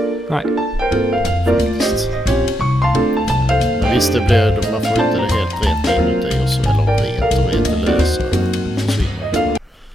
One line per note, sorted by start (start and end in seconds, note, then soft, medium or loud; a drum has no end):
0.00 0.10 A4 medium
0.00 0.56 A#4 soft
0.00 0.55 D5 medium
0.43 0.56 A#3 medium
0.43 0.57 D4 medium
0.43 0.57 F4 medium
0.43 0.57 A4 medium
0.57 0.77 A5 medium
0.79 1.24 A#4 medium
0.79 1.24 C5 medium
0.79 1.11 G5 loud
0.91 1.24 G2 medium
0.91 1.10 A#3 medium
0.91 1.11 C4 medium
0.91 1.11 F4 medium
0.91 1.12 A4 medium
0.91 ride soft
1.13 1.25 F5 medium
1.24 1.57 F2 loud
1.24 1.48 F5 medium
1.24 hi-hat pedal medium
1.24 ride medium
1.46 1.58 A#3 medium
1.46 1.58 C4 medium
1.46 1.48 F4 medium
1.46 1.92 F4 medium
1.46 1.59 A#4 medium
1.46 1.78 D5 medium
1.58 1.91 D2 medium
1.58 hi-hat pedal medium
1.58 ride medium
1.80 2.25 G4 medium
1.80 2.25 C5 medium
1.80 2.11 D#5 loud
1.80 snare medium
1.80 ride medium
1.92 2.25 A1 medium
2.13 2.27 D#5 medium
2.26 2.46 A#1 medium
2.26 2.46 C4 medium
2.26 2.46 C#4 medium
2.26 2.46 F4 medium
2.26 2.46 G4 medium
2.26 2.58 C#5 medium
2.26 hi-hat pedal medium
2.26 ride medium
2.48 muted upright bass stroke soft
2.48 ride medium
2.59 2.93 C2 loud
2.59 2.80 C#6 loud
2.82 3.26 F5 medium
2.82 3.15 A5 medium
2.82 3.13 C6 loud
2.93 3.26 D2 medium
2.93 3.13 C4 medium
2.93 3.13 D4 medium
2.93 3.14 F4 medium
2.93 3.14 A4 medium
2.93 ride medium
3.17 3.28 A5 medium
3.27 3.59 C2 medium
3.27 3.50 A5 loud
3.27 hi-hat pedal medium
3.27 ride medium
3.49 3.93 A4 medium
3.49 3.84 C5 medium
3.49 3.84 F5 loud
3.49 ride soft
3.60 3.93 D#2 medium
3.60 hi-hat pedal medium
3.60 ride medium
3.82 4.27 C5 medium
3.82 4.27 D#5 medium
3.82 4.17 G5 medium
3.82 kick medium
3.82 crash medium
3.94 4.27 F2 medium
3.94 4.13 A3 medium
3.94 4.13 D4 medium
3.94 4.14 D#4 medium
3.94 4.14 G4 medium
4.19 4.31 G5 medium
4.27 4.61 G2 medium
4.27 4.64 F5 medium
4.27 ride medium
4.32 4.81 A4 medium
4.32 4.82 C5 medium
4.49 kick soft
4.61 4.95 A2 medium
4.61 4.82 D#5 medium
4.61 hi-hat pedal medium
4.61 ride medium
4.83 4.96 F5 medium
4.83 snare medium
4.83 ride soft
4.95 5.28 A#2 medium
4.95 5.15 A3 medium
4.95 5.15 C4 medium
4.95 5.15 D4 medium
4.95 5.15 F4 medium
4.95 ride medium
4.99 5.49 C5 medium
4.99 5.49 D5 medium
4.99 5.19 A5 loud
5.19 5.31 A#5 medium
5.29 5.62 F2 loud
5.29 5.50 C6 medium
5.29 hi-hat pedal medium
5.29 ride medium
5.50 5.64 A#5 medium
5.50 ride soft
5.62 5.95 D2 medium
5.62 hi-hat pedal medium
5.62 ride medium
5.66 5.84 A5 medium
5.84 6.62 C5 medium
5.84 6.62 F5 medium
5.84 snare medium
5.84 ride medium
5.88 6.62 A#4 medium
5.96 6.16 D#2 medium
5.96 6.16 F#3 medium
5.96 6.16 A#3 medium
5.96 6.16 C4 medium
5.96 6.17 F4 medium
6.17 muted upright bass stroke soft
6.30 6.63 C2 medium
6.30 hi-hat pedal medium
6.30 ride medium
6.52 ride soft
6.63 6.96 G#1 medium
6.63 6.87 G#5 medium
6.63 ride medium
6.87 7.20 A#4 medium
6.87 7.30 D5 medium
6.87 7.18 G5 medium
6.98 7.30 A#1 medium
6.98 ride medium
7.18 7.64 A#4 medium
7.18 7.52 F5 medium
7.18 kick medium
7.23 7.64 A4 medium
7.31 7.42 C2 medium
7.31 hi-hat pedal medium
7.31 ride medium
7.42 7.53 A#1 medium
7.51 7.64 G1 medium
7.51 7.64 A3 medium
7.51 7.64 A#3 medium
7.51 7.64 D4 medium
7.51 7.65 F4 medium
7.51 ride soft
7.64 7.97 D2 medium
7.64 7.85 D#5 medium
7.64 hi-hat pedal medium
7.64 ride medium
7.86 7.98 A#3 medium
7.86 7.98 C4 medium
7.86 7.98 D#4 medium
7.86 7.98 F#4 medium
7.86 7.99 D5 medium
7.86 ride medium
7.98 8.18 D#2 medium
7.98 8.31 D#4 medium
7.98 8.31 F#4 medium
7.98 8.63 C5 medium
7.98 snare soft
7.98 ride medium
8.19 muted upright bass stroke soft
8.19 kick medium
8.19 ride soft
8.31 8.64 F#2 medium
8.31 8.82 A#3 medium
8.31 8.83 C4 soft
8.31 8.83 D#4 soft
8.31 8.83 F#4 medium
8.31 hi-hat pedal medium
8.31 ride medium
8.53 ride medium
8.65 8.98 G#2 medium
8.77 snare medium
8.88 snare medium
9.00 9.32 G2 medium
9.00 kick medium
9.00 crash medium
9.22 9.35 D#5 medium
9.32 9.45 F2 medium
9.32 9.52 A#3 medium
9.32 9.52 D4 medium
9.32 9.52 F4 medium
9.32 9.53 A4 medium
9.32 9.56 F5 loud
9.32 hi-hat pedal medium
9.32 ride medium
9.45 9.55 D2 soft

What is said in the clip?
Nej. Faktiskt. Ja, men visst det blir, man får ju inte det helt rent inuti och så, eller rent och rent det lösa försvinner ju. Men